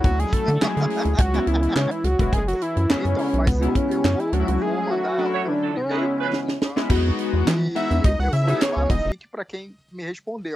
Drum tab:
CC |----------------|----------------|----------------|x---------------|
HH |xxxx-xoxxxxx-xxx|xxxx-xoxxxxx-xxx|----------------|--x-x-xxx-xxx-x-|
CP |----x-------x---|----x-------x---|----------------|----x-------x---|
SD |----o-------o---|----o-------o---|------------oooo|----o-------o---|
BD |o-o-----o------o|o-------o-o-----|----------------|o-------o-----o-|